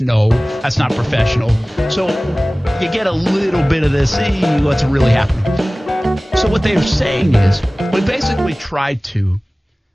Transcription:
0.30 D2 F#4 C5 E5, kick, closed hi-hat
0.48 snare
0.61 closed hi-hat
0.77 A2, muted clean electric guitar stroke
0.89 muted clean electric guitar stroke, muted picked electric bass stroke, snare, closed hi-hat
1.05 D3, muted clean electric guitar stroke
1.18 F#4 C5 E5, kick, closed hi-hat
1.35 A2, muted clean electric guitar stroke
1.49 A2, kick, closed hi-hat
1.64 muted clean electric guitar stroke, snare
1.77 D3 F#4 C5 E5, kick, closed hi-hat
1.94 muted clean electric guitar stroke, snare
2.06 F#4 C5 E5, snare, closed hi-hat
2.23 D2, muted clean electric guitar stroke
2.35 F1 F#4 C5 E5, kick, closed hi-hat
2.53 F#1
2.65 G1 A4 B4 F5, kick, closed hi-hat
2.84 snare
2.97 closed hi-hat
3.12 A1, muted clean electric guitar stroke
3.24 muted clean electric guitar stroke, snare, closed hi-hat
3.40 muted clean electric guitar stroke, muted picked electric bass stroke
3.53 B1 A4 B4 F5, closed hi-hat
3.70 muted clean electric guitar stroke
3.84 G1, kick, closed hi-hat
3.99 muted clean electric guitar stroke, kick, snare
4.12 G2 A4 B4 F5, closed hi-hat
4.29 muted clean electric guitar stroke, kick, snare
4.42 A4 B4 F5, snare, closed hi-hat
4.58 F2, muted clean electric guitar stroke, kick
4.71 C2 A4 B4 F5, snare, closed hi-hat
4.88 C#2, muted clean electric guitar stroke
5.00 D2 A3 F#4 C5 E5, kick, closed hi-hat
5.17 snare, closed hi-hat
5.29 muted clean electric guitar stroke, kick, closed hi-hat
5.45 C2 F3 F#4 C5 E5, closed hi-hat
5.59 F#3, muted clean electric guitar stroke, snare
5.75 muted clean electric guitar stroke, closed hi-hat
5.86 F#4 C5 F#5, muted picked electric bass stroke, closed hi-hat
6.03 D2 A3 F#4, muted clean electric guitar stroke, closed hi-hat
6.17 muted clean electric guitar stroke, closed hi-hat
6.32 F#4 C5 E5, kick, snare
6.46 D2 F#3, muted clean electric guitar stroke, kick, closed hi-hat
6.62 A3, muted clean electric guitar stroke, snare, closed hi-hat
6.76 A3, muted clean electric guitar stroke, snare
6.92 D3, kick
7.04 F#4 C5 E5, muted clean electric guitar stroke, open hi-hat
7.21 F#1 F#3, muted clean electric guitar stroke, closed hi-hat
7.34 G1 G3 A4 B4 F5, kick, closed hi-hat
7.51 snare
7.63 muted clean electric guitar stroke, kick, closed hi-hat
7.79 F3 A4 B4 F5, muted picked electric bass stroke, closed hi-hat
7.93 G3, snare
8.09 muted clean electric guitar stroke, muted picked electric bass stroke, closed hi-hat
8.21 D2 A4 B4 G5, closed hi-hat
8.37 A3 F4, muted clean electric guitar stroke, closed hi-hat
8.51 muted clean electric guitar stroke, closed hi-hat

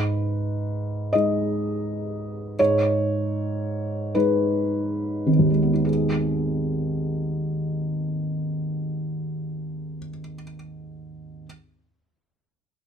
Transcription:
Already playing: G#2 B4
1.13 G#3 D#4 G#4 D#5
2.59 G#2 C#5
4.15 G#3 D#4 G#4 B4
5.27 G#1
5.39 D#2
5.50 G#3
5.63 B3
5.73 D#4
5.85 G#4

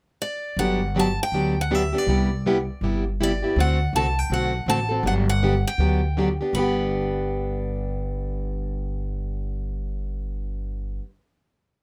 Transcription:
0.22 D5
0.57 G1 D3 F#3 B3 D4 G4 F#5
0.95 D3 F#3 B3 D4 G4
0.99 A5
1.23 G5
1.32 D2 D3 F#3 B3 D4 G4
1.61 F#5
1.71 D3 F#3 B3 D4 G4 E5
1.93 B3 D4 G4
1.98 D5
2.07 C2 C3 G3 B3 E4 G4
2.46 C3 G3 B3 E4 G4
2.81 G1 C3 G3 B3 E4 G4
3.21 C3 G3 B3 E4 G4 D5
3.42 B3 E4 G4
3.56 D2 D3 A3 C4 F#4 A4
3.60 F#5
3.93 C2 D3 A3 C4 F#4 A4 A5
4.19 G5
4.30 B1 D3 A3 C4 F#4 A4 F#5
4.66 A1 D3 A3 C4 F#4 A4 A5
4.89 C4 F#4 A4
5.03 G1 D3 F#3 B3 D4 G4
5.07 F#5
5.29 F#5
5.43 D3 F#3 B3 D4 G4
5.67 G5
5.78 D2 D3 F#3 B3 D4 G4
6.17 D3 F#3 B3 D4 G4
6.41 B3 D4 G4
6.53 G1 G2 D3 B3 B5
6.57 D4 G4

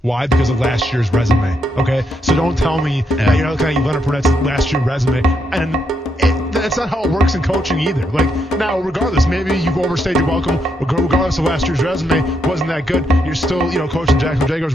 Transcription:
0.31 bombo rim, bombo low, cowbell, djembe bass
0.48 djembe tone
0.64 cowbell, djembe slap
0.82 bombo rim
1.13 cowbell, djembe slap, djembe tone
1.30 bombo rim, bombo low, djembe bass
1.48 bombo rim
1.63 cowbell
1.79 bombo rim, djembe tone
2.11 djembe slap
2.28 bombo rim, bombo low, cowbell, djembe bass
2.44 djembe tone
2.61 cowbell, djembe slap
2.78 bombo rim
3.11 cowbell, djembe slap, djembe tone
3.26 bombo rim, bombo low, djembe bass
3.43 bombo rim
3.60 cowbell, djembe slap
3.76 bombo rim, djembe tone
3.93 cowbell
4.08 djembe slap
4.25 bombo rim, bombo low, cowbell, djembe bass
4.41 djembe tone
4.58 cowbell, djembe slap
4.75 bombo rim
5.07 cowbell, djembe slap, djembe tone
5.24 bombo rim, bombo low, djembe bass
5.41 bombo rim
5.57 djembe slap
5.73 bombo rim, djembe tone
5.89 cowbell
6.06 djembe slap
6.22 bombo rim, bombo low, cowbell, djembe bass
6.40 djembe tone
6.55 bombo rim, cowbell, djembe slap
6.72 bombo rim
7.04 cowbell, djembe slap, djembe tone
7.21 bombo rim, bombo low, djembe bass
7.53 cowbell, djembe slap
7.70 bombo rim, djembe tone
7.86 bombo rim, cowbell
8.03 djembe slap
8.19 bombo rim, bombo low, cowbell, djembe bass
8.35 djembe tone
8.51 cowbell, djembe slap
8.69 bombo rim
9.01 cowbell, djembe slap, djembe tone
9.17 bombo rim, bombo low, djembe bass
9.34 bombo rim
9.50 cowbell, djembe slap
9.65 bombo rim, djembe tone
9.83 cowbell
9.98 djembe slap
10.15 bombo rim, bombo low, cowbell, djembe bass
10.32 djembe tone
10.48 cowbell, djembe slap
10.65 bombo rim
10.98 cowbell, djembe slap, djembe tone
11.13 bombo rim, bombo low, djembe bass
11.30 bombo rim
11.46 cowbell, djembe slap
11.62 bombo rim, djembe tone
11.79 cowbell
11.95 djembe slap
12.11 bombo rim, bombo low, cowbell, djembe bass
12.27 djembe tone
12.44 cowbell, djembe slap
12.61 bombo rim
12.94 cowbell, djembe slap, djembe tone
13.10 bombo rim, bombo low, djembe bass
13.28 bombo rim
13.43 cowbell, djembe slap
13.60 bombo rim, djembe tone
13.76 cowbell
13.93 djembe slap
14.08 bombo rim, bombo low, cowbell, djembe bass
14.25 bombo rim, djembe slap, djembe tone
14.41 cowbell, djembe slap

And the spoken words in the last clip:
Why? Because of last year's resume. Okay, so don't tell me Yeah. that you're not looking at Leonard Fournette's last year resume. And that's not how it works in coaching either. Like now, regardless, maybe you've overstayed your welcome. Regardless of last year's resume wasn't that good, you're still you know coaching Jacksonville Jaguars.